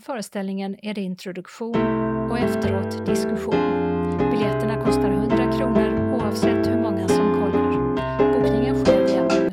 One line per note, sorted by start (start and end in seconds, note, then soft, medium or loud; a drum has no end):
1.74 2.37 C2 medium
1.74 2.61 C3 soft
1.74 2.37 G3 soft
1.74 2.37 A3 medium
1.74 2.38 E4 medium
2.40 2.51 G2 medium
2.40 3.04 G3 soft
2.40 3.04 A3 soft
2.40 3.04 E4 medium
2.63 3.04 G2 medium
2.63 3.50 G2 soft
3.07 3.49 E2 medium
3.07 3.36 G3 soft
3.07 3.36 A3 soft
3.07 3.36 E4 soft
3.51 4.15 F2 medium
3.51 4.38 F3 soft
3.51 4.15 C4 soft
3.51 4.15 D4 soft
3.51 4.15 G#4 medium
4.18 4.29 C2 medium
4.18 4.82 C4 medium
4.18 4.82 D4 soft
4.18 4.82 G#4 medium
4.41 4.82 C2 medium
4.41 5.28 C3 soft
4.85 5.26 C2 medium
4.85 5.26 C4 soft
4.85 5.27 D4 soft
4.85 5.27 G#4 medium
5.29 5.92 C2 medium
5.29 6.17 C3 soft
5.29 5.71 G3 medium
5.29 5.71 A3 soft
5.29 5.71 E4 medium
5.75 6.38 G3 medium
5.75 6.38 A3 medium
5.75 6.38 E4 medium
5.97 6.07 G2 medium
6.19 6.60 G2 medium
6.19 7.06 G2 soft
6.42 7.04 G3 medium
6.42 7.04 A3 medium
6.42 7.05 E4 medium
6.63 7.05 G2 medium
7.08 7.70 F2 medium
7.08 7.95 F3 medium
7.08 7.49 C4 medium
7.08 7.49 D4 soft
7.08 7.49 G#4 medium
7.53 7.96 C4 medium
7.53 7.97 D4 soft
7.53 7.97 G#4 soft
7.74 7.84 C2 medium
7.97 8.38 C2 medium
7.97 8.83 C3 soft
8.19 8.81 C4 medium
8.19 8.82 D4 medium
8.19 8.82 G#4 medium
8.40 8.82 C2 medium
8.40 8.88 D5 medium
8.85 9.48 A1 medium
8.85 9.49 A2 soft
8.85 9.26 G3 medium
8.85 9.26 C4 medium
8.85 9.26 E4 medium
8.85 9.49 C5 medium
8.85 kick soft
8.85 closed hi-hat soft
9.07 closed hi-hat soft
9.30 9.49 G3 medium
9.30 9.49 C4 soft
9.30 9.49 E4 medium
9.30 cross-stick medium
9.30 closed hi-hat soft